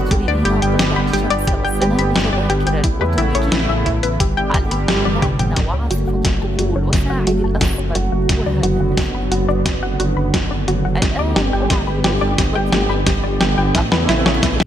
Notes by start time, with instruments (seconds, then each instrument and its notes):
Already playing: analog synth pad D3 B3
0.11 detuned saw bass G1, analog synth pad G3 G4, synth arpeggio sound G4, kick, closed hi-hat
0.28 detuned saw bass D2, synth arpeggio sound D5
0.45 detuned saw bass G1, synth arpeggio sound G4, closed hi-hat
0.62 detuned saw bass G1, synth arpeggio sound G5, closed hi-hat
0.79 detuned saw bass G1, synth arpeggio sound G4, snare, closed hi-hat
0.96 detuned saw bass G1, synth arpeggio sound B5
1.13 detuned saw bass G1, synth arpeggio sound G4, closed hi-hat
1.30 detuned saw bass G1, synth arpeggio sound D5, closed hi-hat
1.47 detuned saw bass G1, synth arpeggio sound G4, kick, closed hi-hat
1.64 detuned saw bass G1, synth arpeggio sound G5
1.81 detuned saw bass G1, synth arpeggio sound G4, closed hi-hat
1.98 detuned saw bass G1, synth arpeggio sound B5, closed hi-hat
2.15 detuned saw bass G1, synth arpeggio sound G4, snare, closed hi-hat
2.32 detuned saw bass G1, synth arpeggio sound D5
2.49 detuned saw bass G1, synth arpeggio sound G4, closed hi-hat
2.67 detuned saw bass G1, synth arpeggio sound G5, closed hi-hat
2.84 detuned saw bass A1, analog synth pad C#3 A3 E4, synth arpeggio sound E4, kick, closed hi-hat
3.01 detuned saw bass E2, synth arpeggio sound B4
3.18 detuned saw bass A1, synth arpeggio sound E4, closed hi-hat
3.35 detuned saw bass A1, synth arpeggio sound C#5, closed hi-hat
3.52 detuned saw bass A1, synth arpeggio sound E4, snare, closed hi-hat
3.69 detuned saw bass A1, synth arpeggio sound E5
3.86 detuned saw bass A1, synth arpeggio sound E4, kick, closed hi-hat
4.03 detuned saw bass A1, synth arpeggio sound B4, closed hi-hat
4.20 detuned saw bass G1, analog synth pad D3 G3 G4, synth arpeggio sound G4, kick, closed hi-hat
4.37 detuned saw bass G1, synth arpeggio sound G5
4.54 detuned saw bass G1, synth arpeggio sound G4, kick, closed hi-hat
4.71 detuned saw bass G1, synth arpeggio sound B5, closed hi-hat
4.88 detuned saw bass G1, synth arpeggio sound G4, snare, closed hi-hat
5.05 detuned saw bass G1, synth arpeggio sound D5, high tom
5.22 detuned saw bass G1, synth arpeggio sound G4, kick, closed hi-hat, mid tom
5.39 detuned saw bass G1, synth arpeggio sound G5, closed hi-hat, mid tom
5.56 detuned saw bass F#1, analog synth pad C#3 F#3 A3 F#4, synth arpeggio sound F#4, kick, snare, closed hi-hat
5.73 detuned saw bass C#2, synth arpeggio sound C#5
5.90 detuned saw bass F#1, synth arpeggio sound F#4, closed hi-hat
6.08 detuned saw bass F#1, synth arpeggio sound F#5
6.25 detuned saw bass F#1, synth arpeggio sound F#4, kick, snare, closed hi-hat
6.42 detuned saw bass F#1, synth arpeggio sound A5
6.59 detuned saw bass F#1, synth arpeggio sound F#4, closed hi-hat
6.76 detuned saw bass F#1, synth arpeggio sound C#5
6.93 detuned saw bass F#1, synth arpeggio sound F#4, kick, snare, closed hi-hat
7.10 detuned saw bass F#1, synth arpeggio sound F#5
7.27 detuned saw bass F#1, synth arpeggio sound F#4, closed hi-hat
7.44 detuned saw bass F#1, synth arpeggio sound A5
7.61 detuned saw bass F#1, synth arpeggio sound F#4, kick, snare, closed hi-hat
7.78 detuned saw bass F#1, synth arpeggio sound C#5
7.95 detuned saw bass F#1, synth arpeggio sound F#4, closed hi-hat
8.12 detuned saw bass F#1, synth arpeggio sound F#5
8.29 detuned saw bass F#1, analog synth pad D3 B3, synth arpeggio sound F#4, kick, snare, closed hi-hat
8.46 detuned saw bass C#2, synth arpeggio sound D5
8.63 detuned saw bass F#1, synth arpeggio sound F#4, closed hi-hat
8.80 detuned saw bass F#1, synth arpeggio sound F#5
8.97 detuned saw bass F#1, synth arpeggio sound F#4, kick, snare, closed hi-hat
9.14 detuned saw bass F#1, synth arpeggio sound B5
9.32 detuned saw bass F#1, synth arpeggio sound F#4, closed hi-hat
9.49 detuned saw bass F#1, synth arpeggio sound D5
9.66 detuned saw bass F#1, synth arpeggio sound F#4, kick, snare, closed hi-hat
9.83 detuned saw bass F#1, synth arpeggio sound F#5
10.00 detuned saw bass F#1, synth arpeggio sound F#4, closed hi-hat
10.17 detuned saw bass F#1, synth arpeggio sound B5
10.34 detuned saw bass F#1, synth arpeggio sound F#4, kick, snare, closed hi-hat
10.51 detuned saw bass F#1, synth arpeggio sound D5
10.68 detuned saw bass F#1, synth arpeggio sound F#4, closed hi-hat
10.85 detuned saw bass F#1, synth arpeggio sound F#5
11.02 detuned saw bass G1, analog synth pad G3 B3 G4, synth arpeggio sound G4, kick, snare, closed hi-hat
11.19 detuned saw bass D2, synth arpeggio sound D5
11.36 detuned saw bass G1, synth arpeggio sound G4, snare, closed hi-hat
11.53 detuned saw bass G1, synth arpeggio sound G5
11.70 detuned saw bass G1, synth arpeggio sound G4, kick, snare, closed hi-hat
11.87 detuned saw bass G1, synth arpeggio sound B5
12.04 detuned saw bass G1, synth arpeggio sound G4, snare, closed hi-hat
12.21 detuned saw bass G1, synth arpeggio sound D5
12.38 detuned saw bass G1, synth arpeggio sound G4, kick, snare, closed hi-hat
12.55 detuned saw bass G1, synth arpeggio sound G5
12.72 detuned saw bass G1, synth arpeggio sound G4, snare, closed hi-hat
12.89 detuned saw bass G1, synth arpeggio sound B5
13.07 detuned saw bass G1, synth arpeggio sound G4, kick, snare, closed hi-hat
13.24 detuned saw bass G1, synth arpeggio sound D5
13.41 detuned saw bass G1, synth arpeggio sound G4, snare, closed hi-hat
13.58 detuned saw bass G1, synth arpeggio sound G5
13.75 detuned saw bass A1, analog synth pad C#3 A3 E4, synth arpeggio sound E4, kick, snare, closed hi-hat
13.92 detuned saw bass E2, synth arpeggio sound B4, snare
14.09 detuned saw bass A1, synth arpeggio sound E4, snare, closed hi-hat
14.26 detuned saw bass A1, synth arpeggio sound C#5, snare
14.43 detuned saw bass A1, synth arpeggio sound E4, kick, snare, closed hi-hat